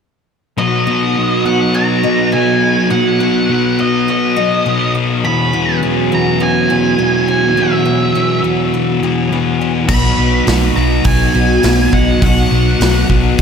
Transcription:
0.56 5.23 B2 medium
0.56 1.16 B2 medium
0.56 5.25 F#3 medium
0.56 0.86 F#3 medium
0.56 0.89 F#3 medium
0.56 0.87 B3 medium
0.56 5.24 D#4 medium
0.56 5.26 F#4 medium
0.56 1.45 D#5 medium
0.87 1.45 F#3 medium
0.87 1.17 F#3 medium
0.87 1.18 B3 medium
1.16 2.32 B2 medium
1.16 1.47 F#3 medium
1.16 1.45 B3 medium
1.45 1.74 F#3 medium
1.45 2.05 F#3 medium
1.45 2.03 B3 medium
1.45 1.76 F#5 loud
1.74 2.32 F#3 medium
1.74 2.33 A#5 loud
2.03 2.34 F#3 medium
2.03 2.35 B3 medium
2.03 3.49 D#4 medium
2.32 2.89 B2 medium
2.32 2.90 F#3 medium
2.32 2.92 F#3 medium
2.32 2.93 B3 medium
2.32 2.88 G#5 loud
2.90 3.48 B2 medium
2.90 3.20 F#3 medium
2.90 3.22 F#3 medium
2.90 3.20 B3 medium
2.90 3.80 F#5 medium
3.20 3.78 F#3 medium
3.20 3.50 F#3 medium
3.20 3.51 B3 medium
3.49 4.08 B2 medium
3.49 3.81 F#3 medium
3.49 3.78 B3 medium
3.78 4.08 F#3 medium
3.78 4.40 F#3 medium
3.78 4.37 B3 medium
3.78 4.09 D#5 medium
4.08 4.65 F#3 medium
4.08 4.92 D#5 medium
4.36 4.67 F#3 medium
4.36 4.68 B3 medium
4.36 5.24 D#4 medium
4.65 5.22 B2 medium
4.65 5.24 F#3 medium
4.65 5.26 F#3 medium
4.65 8.18 B3 medium
4.95 5.24 A#3 medium
5.23 9.89 E2 medium
5.23 5.82 E2 medium
5.23 9.87 B2 medium
5.23 5.54 B2 medium
5.23 5.52 E3 medium
5.23 6.12 F#3 medium
5.23 9.88 F#3 medium
5.23 9.90 B3 medium
5.23 9.90 C#4 medium
5.23 9.90 G#4 medium
5.23 5.79 B5 loud
5.53 5.82 B2 medium
5.53 5.84 E3 medium
5.53 6.40 B3 medium
5.82 6.98 E2 medium
5.82 6.13 B2 medium
5.82 6.11 E3 medium
5.82 7.27 C#4 medium
6.12 6.70 B2 medium
6.12 6.68 E3 medium
6.12 7.57 F#3 medium
6.12 6.42 A#5 loud
6.40 6.98 B3 medium
6.40 7.27 G#5 loud
6.69 6.98 B2 medium
6.69 7.00 E3 medium
6.69 8.15 G#4 medium
6.98 7.55 E2 medium
6.98 7.56 B2 medium
6.98 7.57 E3 medium
6.98 7.85 B3 medium
7.28 8.14 C#4 medium
7.28 7.58 G#5 medium
7.56 8.13 E2 medium
7.56 7.86 B2 medium
7.56 7.84 E3 loud
7.56 8.44 F#3 medium
7.56 8.41 E5 medium
7.85 8.14 B2 medium
7.85 8.15 E3 medium
7.85 8.73 B3 medium
8.14 8.72 E2 medium
8.14 8.44 B2 medium
8.14 8.42 E3 medium
8.14 9.60 C#4 medium
8.43 9.02 B2 medium
8.43 8.99 E3 medium
8.43 9.89 F#3 medium
8.74 9.32 B3 medium
9.00 9.29 B2 medium
9.00 9.30 E3 medium
9.00 9.90 G#4 medium
9.29 9.86 E2 medium
9.29 9.86 B2 medium
9.29 9.88 E3 medium
9.29 12.82 B3 medium
9.61 9.90 C#4 medium
9.87 10.11 B1 loud
9.87 10.46 B2 medium
9.87 13.41 B2 medium
9.87 10.19 F#3 medium
9.87 13.41 F#3 medium
9.87 10.77 F#3 medium
9.87 10.16 B3 medium
9.87 13.41 D#4 medium
9.87 13.41 F#4 medium
9.87 10.43 B5 loud
9.87 kick loud
9.87 crash loud
10.17 10.40 B1 medium
10.17 10.47 F#3 medium
10.17 10.48 B3 medium
10.46 10.70 B1 loud
10.46 11.62 B2 medium
10.46 10.78 F#3 medium
10.46 10.75 B3 medium
10.46 11.92 D#4 medium
10.46 snare loud
10.46 open hi-hat medium
10.75 10.98 B1 medium
10.75 12.22 F#3 medium
10.75 11.37 F#3 medium
10.75 11.34 B3 medium
10.75 11.05 A#5 loud
11.05 11.28 B1 medium
11.05 11.95 G#5 loud
11.05 kick loud
11.05 open hi-hat medium
11.34 11.57 B1 medium
11.34 11.64 F#3 medium
11.34 11.65 B3 medium
11.34 13.41 F#4 medium
11.63 11.86 B1 loud
11.63 12.20 B2 medium
11.63 12.23 F#3 medium
11.63 12.24 B3 medium
11.63 snare loud
11.63 open hi-hat medium
11.93 12.15 B1 medium
11.93 12.80 D#4 medium
11.93 12.23 F#5 medium
11.93 kick medium
12.22 12.44 B1 loud
12.22 12.78 B2 medium
12.22 13.09 F#3 medium
12.22 12.53 F#3 medium
12.22 12.51 B3 medium
12.22 13.07 F#5 medium
12.22 kick loud
12.22 open hi-hat medium
12.51 12.74 B1 medium
12.51 12.81 F#3 medium
12.51 12.82 B3 medium
12.80 13.02 B1 medium
12.80 13.38 B2 medium
12.80 13.12 F#3 medium
12.80 13.09 B3 medium
12.80 13.41 D#4 medium
12.80 snare loud
12.80 open hi-hat medium
13.09 13.32 B1 medium
13.09 13.41 F#3 medium
13.09 13.41 B3 medium
13.09 kick medium

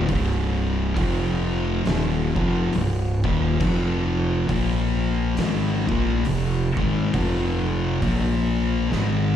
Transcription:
0.08 0.93 C1 loud
0.08 0.96 C2 loud
0.08 0.96 G2 loud
0.08 0.95 C3 loud
0.08 kick medium
0.08 open hi-hat medium
0.96 1.81 F1 loud
0.96 1.84 F2 loud
0.96 1.84 C3 medium
0.96 1.84 F3 loud
0.96 kick loud
0.96 open hi-hat medium
1.85 2.33 D#1 medium
1.85 2.35 D#2 loud
1.85 2.35 A#2 loud
1.85 2.36 D#3 loud
1.85 snare loud
1.85 open hi-hat medium
2.35 2.71 F1 medium
2.35 2.72 F2 medium
2.35 2.72 C3 loud
2.35 2.72 F3 loud
2.35 kick loud
2.72 3.22 C1 medium
2.72 3.14 C2 medium
2.72 3.15 G2 medium
2.72 open hi-hat medium
3.24 3.59 D#1 loud
3.24 3.60 D#2 medium
3.24 3.60 A#2 loud
3.24 3.60 D#3 loud
3.24 kick loud
3.60 4.46 F1 loud
3.60 4.48 F2 loud
3.60 4.48 C3 loud
3.60 4.48 F3 loud
3.60 kick loud
3.60 crash medium
4.49 5.34 A#1 loud
4.49 5.36 A#2 loud
4.49 5.37 F3 loud
4.49 5.37 A#3 loud
4.49 kick loud
4.49 open hi-hat medium
5.37 5.86 G#1 medium
5.37 5.87 G#2 loud
5.37 5.88 D#3 loud
5.37 5.88 G#3 loud
5.37 snare loud
5.37 open hi-hat medium
5.87 6.23 A#1 medium
5.87 6.24 A#2 loud
5.87 6.24 F3 medium
5.87 6.25 A#3 loud
5.87 kick loud
6.25 6.74 F1 medium
6.25 6.67 F2 medium
6.25 6.67 C3 medium
6.25 open hi-hat medium
6.76 7.11 G#1 loud
6.76 7.13 G#2 medium
6.76 7.13 D#3 loud
6.76 7.13 G#3 loud
6.76 kick loud
7.13 7.98 F1 loud
7.13 8.01 F2 loud
7.13 8.01 C3 loud
7.13 8.02 F3 loud
7.13 kick loud
7.13 open hi-hat medium
8.02 8.87 A#1 loud
8.02 8.89 A#2 medium
8.02 8.90 F3 loud
8.02 8.90 A#3 medium
8.02 kick loud
8.02 open hi-hat medium
8.90 9.36 G#1 medium
8.90 9.36 G#2 medium
8.90 9.36 D#3 loud
8.90 9.36 G#3 loud
8.90 snare medium

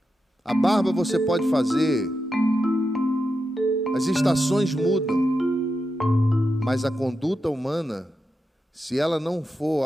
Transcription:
0.49 2.29 A3 medium
0.49 1.10 C4 medium
1.09 1.41 A4 medium
1.39 1.71 C4 medium
1.70 2.32 E4 medium
2.32 4.14 A3 medium
2.32 2.63 C4 medium
2.64 2.94 E4 medium
2.95 3.56 C4 medium
3.57 3.87 A4 medium
3.86 4.14 C4 medium
4.16 5.97 D3 medium
4.16 4.78 C4 medium
4.78 5.09 A4 medium
5.09 5.40 C4 medium
5.40 6.01 F4 medium
6.00 7.81 A2 medium
6.00 6.32 C4 medium
6.32 6.62 E4 medium
6.62 7.24 C4 medium
7.24 7.54 A4 medium
7.54 7.85 C4 medium

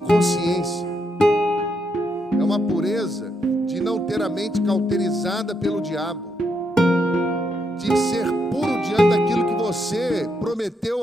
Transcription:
0.00 0.46 D#4 medium
0.09 2.28 F3 medium
0.09 0.79 G#4 medium
0.47 1.21 F4 medium
1.20 1.94 D#4 medium
1.20 2.00 G#4 medium
1.95 2.32 F4 medium
2.32 4.50 G#3 medium
2.32 2.69 C4 medium
2.69 3.43 D#4 medium
3.43 3.80 C4 medium
3.80 4.17 F4 medium
4.17 4.91 D#4 medium
4.55 6.73 G#3 medium
4.91 5.65 F4 medium
5.65 6.39 D#4 medium
6.40 6.77 F4 medium
6.77 8.95 F3 medium
6.77 7.14 C4 medium
6.77 7.47 A#4 medium
7.14 7.88 F4 medium
7.88 8.25 C4 medium
7.88 8.63 G#4 medium
8.25 8.62 F4 medium
8.62 9.36 D#4 medium
8.62 8.98 G4 medium
8.98 10.53 F3 medium
8.98 10.53 G#4 medium
9.36 10.10 F4 medium
10.10 10.53 D#4 medium

